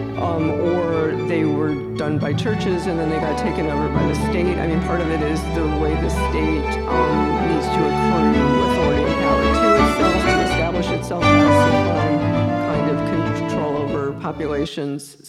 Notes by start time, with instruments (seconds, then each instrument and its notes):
Already playing: timpani A2, french horn section C#4, violin section G4, viola section G4
0.14 double bass section F#1, cello section F#2, french horn section D4, violin section F#4 D6, viola section F#4
0.40 violin section A4 D6, viola section A4
0.65 violin section B4 D6, viola section B4
0.91 double bass section A1, cello section A2, timpani A2, french horn section F#4, violin section A4 D6, viola section A4
1.18 violin section D6
1.44 violin section D6
1.69 double bass section A1, timpani A2, cello section A2, violin section C#6
1.77 timpani A2
1.85 timpani A2
1.93 timpani A2, violin section C#6
2.01 timpani A2
2.08 timpani A2
2.16 timpani A2
2.21 timpani A2, violin section C#6
2.31 timpani A2, cello section G3, trumpet section G4, flute G5, violin section G5
2.45 double bass section D2, french horn section F#3 D4, cello section F#3, trumpet section F#4, viola section F#4 A4, flute F#5, violin section F#5 A5
2.59 viola section D4 F#4, violin section F#5
2.71 cello section A3, viola section F#4 A4, trumpet section A4, flute A5, violin section A5
2.83 cello section G3, viola section D4 F#4, trumpet section G4, violin section F#5 G5, flute G5
2.96 cello section F#3, viola section F#4 A4, trumpet section F#4, violin section F#5 A5, flute F#5
3.09 viola section D4 F#4, violin section F#5
3.20 cello section B3, viola section F#4 A4, trumpet section B4, violin section A5 B5, flute B5
3.34 viola section D4 F#4, violin section F#5
3.45 cello section A3, viola section F#4 A4, trumpet section A4, violin section A5, flute A5
3.59 viola section D4 F#4, violin section F#5
3.70 cello section A3, viola section F#4 A4, trumpet section A4, violin section A5, flute A5
3.83 viola section D4 F#4, violin section F#5
3.95 timpani D3, french horn section G3 E4, cello section B3, viola section D4 E4, trumpet section B4, violin section E5 B5, flute B5
4.08 viola section B3 D4, violin section G5
4.20 cello section A3, viola section D4 E4, trumpet section A4, violin section E5 A5, flute A5
4.33 viola section B3 D4, violin section G5
4.44 cello section G3, viola section D4 E4, trumpet section G4, violin section E5 G5, flute G5
4.57 viola section B3 D4, violin section G5
4.69 cello section F#3, viola section D4 E4, trumpet section F#4, violin section E5 F#5, flute F#5
4.82 viola section B3 D4, violin section G5
4.93 viola section D4 E4, violin section E5
5.06 viola section B3 D4, violin section G5
5.18 cello section E3, viola section D4 E4, trumpet section E4, violin section E5, flute E5
5.30 cello section F#3, viola section B3 D4, trumpet section F#4, flute F#5, violin section F#5 G5
5.42 double bass section C#2, cello section E3, viola section G3 G4, french horn section A3 G4, trumpet section E4, violin section E5 G5, flute E5
5.55 viola section A3 A4, violin section A5
5.66 cello section G3, viola section G3 G4, trumpet section G4, violin section G5, flute G5
5.79 cello section F#3, viola section A3 A4, trumpet section F#4, violin section F#5 A5, flute F#5
5.91 cello section E3, viola section G3 G4, trumpet section E4, flute E5, violin section E5 G5
6.03 viola section A3 A4, violin section A5
6.15 viola section G3 G4, cello section B3, trumpet section B4, violin section G5 B5, flute B5
6.28 viola section A3 A4, violin section A5
6.40 viola section G3 G4, cello section A3, trumpet section A4, violin section G5 A5, flute A5
6.52 viola section A3 A4, violin section A5
6.64 viola section G3 G4, cello section A3, trumpet section A4, violin section G5 A5, flute A5
6.76 viola section A3 A4, violin section A5
6.88 double bass section D2, viola section F#3 F#4, cello section B3, french horn section F#4, trumpet section B4, violin section F#5 B5, flute B5
7.00 viola section A3 A4, violin section A5
7.12 viola section F#3 F#4, cello section A3, trumpet section A4, violin section F#5 A5, flute A5
7.25 viola section A3 A4, violin section A5
7.37 viola section F#3 F#4, cello section G3, trumpet section G4, violin section F#5 G5, flute G5
7.49 viola section A3 A4, violin section A5
7.54 trumpet section B4
7.60 viola section F#3 F#4, cello section A3, trumpet section A4, violin section F#5 A5, flute A5
7.74 viola section A3 A4, violin section A5
7.85 viola section F#3 F#4, violin section F#5
7.97 viola section A3 A4, violin section A5
8.08 viola section F#3 F#4, violin section F#5
8.21 viola section A3 A4, violin section A5
8.32 double bass section D2, french horn section G#3 E4, viola section G#3 E4, cello section B3, trumpet section B4, violin section E5 B5, flute B5
8.57 double bass section D2, viola section G#3 B3, violin section B4
8.69 double bass section D2, viola section G#3 E4, violin section E5
8.81 double bass section D2, viola section G#3 D4, violin section D5
8.93 double bass section D2, viola section G#3 B3, violin section B4
9.05 double bass section C#2, french horn section A3, viola section A3 E4, cello section C#4, trumpet section C#5, violin section E5 C#6, flute C#6
9.29 double bass section C#2, viola section A3, violin section A4
9.41 double bass section C#2, viola section A3 E4, violin section E5
9.53 cello section E4, trumpet section E5, violin section E6, flute E6
9.76 double bass section C2, french horn section F#3 D4, viola section A3 D4, cello section D4, trumpet section D5, violin section F#5 D6, flute D6
10.00 double bass section C2, viola section A3, cello section E4, violin section C5 E6, trumpet section E5, flute E6
10.13 double bass section C2, viola section A3 D4, violin section F#5
10.24 double bass section C2, viola section A3 C4, cello section F#4, violin section D5 F#6, trumpet section F#5, flute F#6
10.37 double bass section C2, viola section A3, violin section C5
10.50 double bass section B1, french horn section G3, viola section B3 D4, violin section G5
10.74 double bass section B1, viola section G3 B3, violin section B4
10.86 double bass section B1, viola section B3 D4, violin section G5
11.21 double bass section G1, french horn section B3, viola section B3 D4, cello section D4, trumpet section D5, violin section G5 D6, flute D6
11.45 double bass section G1, viola section G3 B3, cello section B3, trumpet section B4, violin section B4 B5, flute B5
11.58 double bass section G1, viola section B3 D4, violin section G5
11.70 double bass section G1, cello section G3, viola section B3, trumpet section G4, violin section D5 G5, flute G5
11.82 double bass section G1, viola section G3 B3, violin section B4
11.95 double bass section G#1, cello section F3, viola section B3 D4, trumpet section F4, violin section D5 F5, flute F5
12.19 double bass section G#1, cello section E3, viola section G#3 B3, trumpet section E4, violin section G#4 E5, flute E5
12.34 double bass section G#1, viola section B3 D4, violin section D5
12.46 cello section F3, trumpet section F4, violin section F5, flute F5
12.72 double bass section A1, cello section E3, viola section A3 E4, french horn section A3, trumpet section E4, violin section C#5 E5, flute E5
12.99 double bass section A1, viola section A3, violin section E4
13.11 double bass section A1, viola section A3 E4, violin section C#5
13.25 double bass section A1, viola section A3 C#4, violin section A4
13.37 double bass section A1, viola section A3, violin section E4
13.49 double bass section A1, viola section A3 E4, french horn section C#4, violin section C#5
13.75 double bass section A1, viola section A3, violin section E4
13.88 double bass section A1, viola section A3 E4, violin section C#5
14.27 cello section D2, double bass section D2, viola section A3 A4, french horn section D4, flute D5, violin section D5 F#5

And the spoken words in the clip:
um, or they were done by churches and then they got taken over by the state. I mean, part of it is the way the state um, needs to accrue authority and power to itself to establish itself as the prime kind of control over populations.